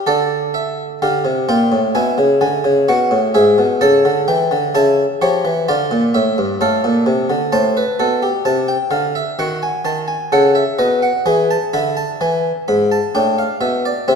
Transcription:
0.07 0.99 D3 medium
0.07 0.98 A4 medium
0.07 0.36 D5 medium
0.54 0.83 E5 medium
1.02 1.25 D3 medium
1.02 1.31 G4 medium
1.02 1.31 F5 medium
1.25 1.48 C3 medium
1.49 1.71 A#2 medium
1.49 1.78 F4 medium
1.49 1.78 G5 medium
1.72 1.95 A2 medium
1.95 2.18 B2 medium
1.95 2.86 E4 medium
1.95 2.24 G#5 medium
2.18 2.41 C#3 medium
2.41 2.64 D3 medium
2.41 2.70 G#5 medium
2.64 2.88 C#3 medium
2.88 3.11 B2 medium
2.88 3.17 F#4 medium
2.88 3.17 F#5 medium
3.11 3.34 A2 medium
3.34 3.58 G#2 medium
3.34 3.64 G#4 medium
3.34 3.63 E5 medium
3.58 3.81 B2 medium
3.81 4.04 C#3 medium
3.81 4.72 A4 medium
3.81 4.10 A5 medium
4.05 4.28 D3 medium
4.28 4.51 E3 medium
4.28 4.57 G5 medium
4.51 4.74 D3 medium
4.75 5.04 C#3 medium
4.75 5.04 E4 medium
4.75 5.04 A5 medium
5.22 5.44 F3 medium
5.22 5.50 G4 medium
5.22 5.50 C#5 medium
5.45 5.67 E3 medium
5.68 5.91 D3 medium
5.68 6.58 F4 medium
5.68 5.97 D5 medium
5.91 6.14 A#2 medium
6.14 6.37 A2 medium
6.14 6.43 E5 medium
6.38 6.60 G2 medium
6.61 6.83 A2 medium
6.61 7.51 A4 medium
6.61 7.51 F5 medium
6.84 7.07 A#2 medium
7.06 7.29 C3 medium
7.30 7.52 D3 medium
7.52 7.82 A2 loud
7.52 7.76 C5 medium
7.52 8.43 A5 medium
7.77 7.99 B4 medium
7.99 8.29 B2 medium
7.99 8.22 A4 medium
8.23 9.35 G4 medium
8.45 8.74 C3 medium
8.45 8.68 A5 medium
8.68 8.91 G5 medium
8.91 9.20 D3 medium
8.91 9.14 F5 medium
9.15 9.38 E5 medium
9.39 9.68 D#3 medium
9.39 10.30 F#4 medium
9.39 9.62 F#5 medium
9.63 9.85 G#5 medium
9.85 10.14 D#3 medium
9.85 10.08 A5 medium
10.08 10.31 G#5 medium
10.32 10.61 C#3 medium
10.32 10.61 A4 medium
10.32 10.55 F#5 medium
10.55 10.78 E5 medium
10.79 11.08 B2 medium
10.79 11.08 B4 medium
10.79 11.02 D#5 medium
11.02 11.25 F#5 medium
11.26 11.55 E3 loud
11.26 11.55 G#4 medium
11.26 11.49 G#5 medium
11.51 11.73 A5 medium
11.73 12.03 D3 medium
11.73 13.10 E4 medium
11.73 11.96 B5 medium
11.97 12.20 A5 medium
12.21 12.50 E3 medium
12.21 12.50 G#5 medium
12.68 12.97 G#2 medium
12.68 12.90 B5 medium
12.92 13.14 A5 medium
13.15 13.44 A2 medium
13.15 14.06 D4 medium
13.15 13.37 G5 medium
13.38 13.61 F5 medium
13.61 13.90 B2 medium
13.61 13.84 E5 medium
13.85 14.08 D5 medium
14.08 14.16 C3 medium
14.08 14.16 C4 medium
14.08 14.16 E5 medium

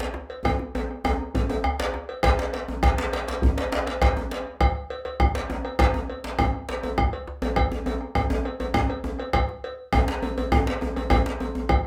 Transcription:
0.00 cowbell soft
0.00 djembe slap medium
0.14 djembe slap medium
0.29 cowbell soft
0.29 djembe slap soft
0.44 bombo rim medium
0.44 bombo low loud
0.44 cowbell medium
0.44 djembe tone loud
0.44 djembe bass medium
0.59 djembe slap medium
0.59 djembe tone medium
0.75 bombo rim soft
0.75 cowbell soft
0.75 djembe tone medium
0.89 bombo rim soft
0.89 djembe slap soft
1.04 bombo rim medium
1.04 cowbell soft
1.04 djembe slap medium
1.04 djembe tone loud
1.04 djembe bass medium
1.35 bombo rim soft
1.35 bombo low loud
1.35 cowbell soft
1.35 djembe slap soft
1.35 djembe tone loud
1.49 bombo rim soft
1.49 cowbell medium
1.49 djembe slap medium
1.49 djembe tone medium
1.64 bombo rim medium
1.64 djembe slap soft
1.64 djembe bass medium
1.79 bombo rim soft
1.79 cowbell medium
1.79 djembe slap soft
1.79 djembe slap loud
1.94 djembe slap medium
2.09 cowbell medium
2.23 bombo rim loud
2.23 bombo low loud
2.23 cowbell medium
2.23 djembe slap loud
2.23 djembe tone medium
2.23 djembe bass medium
2.38 djembe slap medium
2.53 cowbell medium
2.53 djembe slap medium
2.68 djembe tone medium
2.83 bombo rim loud
2.83 bombo low loud
2.83 cowbell medium
2.83 djembe slap medium
2.83 djembe tone medium
2.83 djembe bass medium
2.98 bombo rim soft
2.98 djembe slap loud
3.13 cowbell medium
3.13 djembe slap medium
3.27 cowbell medium
3.27 djembe slap medium
3.42 bombo low loud
3.42 djembe slap soft
3.42 djembe tone medium
3.42 djembe bass medium
3.57 cowbell medium
3.57 djembe slap soft
3.57 djembe slap medium
3.72 djembe slap medium
3.72 djembe slap loud
3.87 bombo rim soft
3.87 cowbell medium
3.87 djembe slap medium
4.01 bombo rim loud
4.01 bombo low loud
4.01 cowbell medium
4.01 djembe slap medium
4.01 djembe tone loud
4.01 djembe bass medium
4.16 djembe slap medium
4.16 djembe tone medium
4.31 cowbell soft
4.31 djembe slap medium
4.60 bombo rim loud
4.60 bombo low loud
4.60 cowbell medium
4.60 djembe slap medium
4.60 djembe tone medium
4.60 djembe bass medium
4.75 bombo rim soft
4.90 cowbell medium
5.05 cowbell medium
5.05 djembe slap medium
5.20 bombo rim loud
5.20 bombo low loud
5.20 djembe slap soft
5.20 djembe tone medium
5.20 djembe bass medium
5.35 cowbell medium
5.35 djembe slap soft
5.35 djembe slap medium
5.50 djembe slap medium
5.50 djembe tone medium
5.65 bombo rim soft
5.65 cowbell medium
5.79 bombo rim loud
5.79 bombo low loud
5.79 cowbell medium
5.79 djembe slap medium
5.79 djembe tone medium
5.79 djembe bass medium
5.94 djembe slap medium
5.94 djembe tone medium
6.10 cowbell medium
6.24 djembe slap medium
6.39 bombo rim loud
6.39 bombo low loud
6.39 cowbell medium
6.39 djembe slap medium
6.39 djembe tone medium
6.39 djembe bass medium
6.54 bombo rim soft
6.69 cowbell medium
6.69 djembe slap medium
6.83 cowbell medium
6.83 djembe slap medium
6.83 djembe tone medium
6.98 bombo rim loud
6.98 bombo low loud
6.98 djembe slap soft
6.98 djembe tone medium
6.98 djembe bass medium
7.13 cowbell medium
7.13 djembe slap soft
7.27 djembe slap medium
7.42 bombo rim soft
7.42 cowbell medium
7.42 djembe tone loud
7.56 bombo rim medium
7.56 bombo low loud
7.56 cowbell medium
7.56 djembe slap soft
7.56 djembe tone medium
7.56 djembe bass medium
7.72 djembe slap medium
7.72 djembe tone medium
7.86 bombo rim soft
7.86 cowbell soft
7.86 djembe slap soft
7.86 djembe tone medium
8.01 bombo rim soft
8.15 bombo rim medium
8.15 bombo low loud
8.15 cowbell soft
8.15 djembe slap medium
8.15 djembe tone medium
8.15 djembe bass medium
8.30 djembe tone loud
8.45 bombo rim soft
8.45 cowbell medium
8.60 cowbell medium
8.60 djembe slap medium
8.60 djembe tone medium
8.74 bombo rim loud
8.74 bombo low loud
8.74 djembe slap soft
8.74 djembe tone loud
8.74 djembe tone medium
8.74 djembe bass medium
8.89 bombo rim soft
8.89 cowbell medium
9.04 djembe slap medium
9.04 djembe tone medium
9.19 bombo rim soft
9.19 cowbell medium
9.33 bombo rim loud
9.33 bombo low loud
9.33 cowbell medium
9.33 djembe tone medium
9.33 djembe bass medium
9.49 djembe slap medium
9.64 cowbell medium
9.93 bombo rim loud
9.93 bombo low loud
9.93 cowbell medium
9.93 djembe slap medium
9.93 djembe tone medium
9.93 djembe tone loud
9.93 djembe bass medium
10.08 djembe slap medium
10.22 cowbell medium
10.22 djembe tone medium
10.37 cowbell medium
10.37 djembe slap medium
10.37 djembe tone medium
10.52 bombo rim loud
10.52 bombo low loud
10.52 djembe slap soft
10.52 djembe tone medium
10.52 djembe tone loud
10.52 djembe bass medium
10.67 cowbell medium
10.67 djembe slap soft
10.67 djembe slap medium
10.81 djembe slap medium
10.81 djembe tone medium
10.96 bombo rim soft
10.96 cowbell medium
10.96 djembe tone medium
11.10 bombo rim loud
11.10 bombo low loud
11.10 cowbell medium
11.10 djembe tone medium
11.10 djembe tone loud
11.10 djembe bass medium
11.26 djembe slap medium
11.40 cowbell soft
11.40 djembe tone medium
11.55 djembe tone medium
11.69 bombo rim loud
11.69 bombo low loud
11.69 cowbell medium
11.69 djembe slap medium
11.69 djembe tone medium
11.69 djembe bass medium

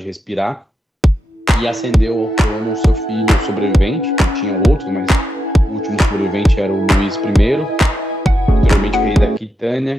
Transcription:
1.04 3.35 E4 medium
1.04 kick loud
1.21 2.62 A4 medium
1.47 7.07 F#5 medium
1.47 kick loud
1.47 clap loud
1.67 9.37 G#5 medium
1.94 kick loud
2.39 kick loud
2.39 clap loud
2.62 5.16 C#4 medium
2.67 5.16 B4 medium
2.84 kick loud
3.29 kick loud
3.29 clap loud
3.75 kick loud
4.20 kick loud
4.20 clap loud
4.42 9.37 E4 medium
4.47 6.23 A4 medium
4.65 kick loud
5.10 kick loud
5.10 clap loud
5.55 kick loud
6.00 kick loud
6.00 clap loud
6.35 8.90 D#5 medium
6.39 8.90 B4 medium
6.45 kick loud
6.90 kick loud
6.90 clap loud
7.36 kick loud
7.81 kick loud
7.81 clap loud
8.26 8.46 F#1 medium
8.26 8.45 F#5 medium
8.26 kick loud
8.48 8.61 F#1 loud
8.48 8.92 A3 medium
8.48 9.37 A3 medium
8.48 8.92 C#4 medium
8.48 8.92 E4 medium
8.48 8.92 F#4 medium
8.48 8.92 G#4 loud
8.63 9.28 F#1 medium
8.71 kick loud
8.71 clap loud
8.77 9.37 F#5 medium
8.93 9.09 A3 medium
8.93 9.09 C#4 medium
8.93 9.09 E4 medium
8.93 9.09 F#4 medium
8.93 9.09 G#4 medium
8.93 9.12 F#5 medium
9.16 9.36 A3 medium
9.16 9.36 C#4 medium
9.16 9.36 E4 medium
9.16 9.36 F#4 medium
9.16 9.36 G#4 loud
9.16 kick loud

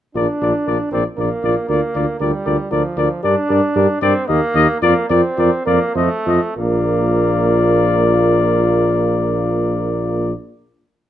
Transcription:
0.15 0.26 A#1 soft
0.15 0.88 D4 medium
0.15 0.27 F4 soft
0.15 0.27 A#4 soft
0.15 0.27 D5 soft
0.41 0.52 A#1 soft
0.41 0.53 F4 soft
0.41 0.53 A#4 soft
0.41 0.53 D5 soft
0.66 0.78 A#1 soft
0.66 0.79 F4 soft
0.66 0.78 A#4 soft
0.66 0.79 D5 soft
0.91 1.04 A#1 soft
0.91 1.04 C4 medium
0.91 1.04 F4 soft
0.91 1.03 A#4 soft
0.91 1.04 D5 soft
1.17 1.29 A#1 soft
1.17 1.68 A#3 medium
1.17 1.30 F4 soft
1.17 1.29 A#4 soft
1.17 1.30 D5 soft
1.43 1.55 A#1 soft
1.43 1.55 F4 soft
1.43 1.55 A#4 soft
1.43 1.55 D5 soft
1.68 1.80 D2 soft
1.68 2.19 A#3 medium
1.68 1.81 F4 soft
1.68 1.80 A#4 soft
1.68 1.81 D5 soft
1.94 2.06 D2 soft
1.94 2.07 F4 soft
1.94 2.05 A#4 soft
1.94 2.06 D5 soft
2.19 2.31 D2 soft
2.19 2.73 G3 medium
2.19 2.32 F4 soft
2.19 2.31 A#4 soft
2.19 2.32 D5 soft
2.45 2.58 D2 soft
2.45 2.57 F4 soft
2.45 2.57 A#4 soft
2.45 2.57 D5 soft
2.71 2.83 D2 soft
2.71 3.24 F3 medium
2.71 2.82 F4 soft
2.71 2.83 A#4 soft
2.71 2.83 D5 soft
2.97 3.09 D2 soft
2.97 3.09 F4 soft
2.97 3.09 A#4 soft
2.97 3.09 D5 soft
3.23 3.36 G2 medium
3.23 4.01 D4 medium
3.23 3.35 G4 soft
3.23 3.35 A#4 soft
3.23 3.35 D5 medium
3.49 3.62 G2 medium
3.49 3.61 G4 soft
3.49 3.60 A#4 soft
3.49 3.61 D5 soft
3.75 3.87 G2 medium
3.75 3.87 G4 soft
3.75 3.87 A#4 medium
3.75 3.87 D5 soft
4.02 4.14 G2 medium
4.02 4.29 C4 medium
4.02 4.14 G4 medium
4.02 4.14 A#4 soft
4.02 4.14 D5 medium
4.28 4.41 D#2 medium
4.28 4.81 A#3 medium
4.28 4.41 G4 medium
4.28 4.40 A#4 medium
4.28 4.40 D#5 soft
4.54 4.66 D#2 medium
4.54 4.67 G4 soft
4.54 4.68 A#4 soft
4.54 4.67 D#5 medium
4.81 4.94 F2 medium
4.81 5.08 A#3 medium
4.81 4.95 F4 medium
4.81 4.95 A#4 medium
4.81 4.94 D5 medium
5.09 5.22 F2 medium
5.09 5.65 C4 medium
5.09 5.22 F4 soft
5.09 5.22 A#4 soft
5.09 5.22 D5 medium
5.37 5.50 F2 medium
5.37 5.50 F4 medium
5.37 5.51 A#4 medium
5.37 5.51 D5 soft
5.66 5.80 F2 medium
5.66 5.95 A#3 medium
5.66 5.80 F4 soft
5.66 5.79 A#4 soft
5.66 5.79 D5 soft
5.95 6.09 F2 soft
5.95 6.56 A3 medium
5.95 6.09 F4 medium
5.95 6.09 C5 soft
5.95 6.10 D#5 soft
6.26 6.40 F2 soft
6.26 6.40 F4 soft
6.26 6.40 C5 soft
6.26 6.41 D#5 soft
6.57 10.32 A#1 soft
6.57 10.32 A#3 medium
6.57 10.32 F4 medium
6.57 10.32 A#4 soft
6.57 10.33 D5 medium

